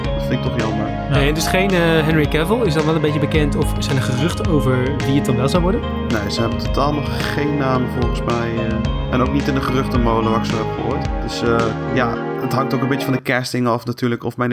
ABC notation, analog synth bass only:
X:1
M:4/4
L:1/8
Q:1/4=109
K:Ab
V:1 name="Analog synth bass" clef=bass
D,,3 A,,,2 A,,,2 C,, | D,,3 A,,,2 A,,,2 G,,, | A,,,3 E,,2 E,,2 G,,, | A,,,3 E,,2 E,,2 C,, |
D,,3 A,,,2 A,,,2 D,, | E,,3 B,,, z4 |]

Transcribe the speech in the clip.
Dat vind ik toch jammer. Nee, dus geen uh, Henry Cavill is dan wel een beetje bekend of zijn er geruchten over wie het dan wel zou worden? Nee, ze hebben totaal nog geen namen volgens mij. Uh, en ook niet in de geruchtenmolen wat ik zo heb gehoord. Dus uh, ja, het hangt ook een beetje van de casting af natuurlijk of mijn